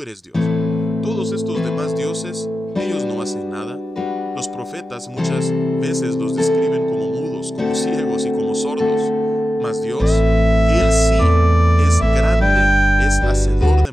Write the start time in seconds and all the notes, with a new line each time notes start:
0.34 A2 E3 A3 C4 E4 B4
1.55 A2 E3 A3 C4 E4 B4
2.75 G3 D4 F#4 B4
3.96 G3 D4 F#4 B4
5.16 C3 E3 G3 C4 E4 A4
6.37 C3 E3 G3 C4 E4 A4
7.58 D3 A3 C4 F#4 A4
8.79 D3 A3 C4 F#4 A4
9.99 A1 A2 E3 A3 C4 E4 B4 E5
10.79 A1 A3 C4 E4 B4
11.19 E2 A2 E3 A3 C4 E4 B4 D5
12.00 A1 A3 C4 E4 B4 E5
12.41 G1 G3 D4 B4 G5
13.21 G1 G3 D4 F#4 B4
13.61 D2 G3 D4 F#4 B4